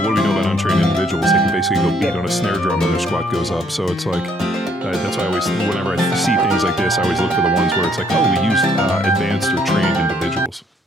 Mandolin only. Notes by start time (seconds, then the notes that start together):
0.04 D5
0.17 C5
0.31 A#4
0.43 C5
0.57 D5
0.69 E5
0.83 F5
0.95 E5
1.10 F5
1.23 G5
1.38 G5
2.02 F5
2.44 D#5
2.54 D5
2.70 A#4
2.80 A4
2.95 C5
3.06 D5
4.28 D#5
4.54 C5
5.33 D#5
5.60 C5
5.99 A5
6.12 F#5
6.25 G5
6.40 D#5
6.52 D5
6.67 F5
6.78 G5
7.18 F5
7.30 G5
7.71 A5
7.84 A#5
7.98 A5
8.10 G5
8.24 F5
8.36 E5
8.50 G5
8.64 A5
8.78 F5
8.90 E5
9.04 G5
9.42 G5
9.57 A#5
9.68 C6
9.83 A5
9.95 G5
10.09 C5
10.22 E5
10.36 G5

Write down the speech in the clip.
what do we know about untrained individuals? They can basically go beat Yeah. on a snare drum and their squat goes up. So it's like uh, that's why I always, whenever I th- see things like this, I always look for the ones where it's like, oh, we used uh, advanced or trained individuals.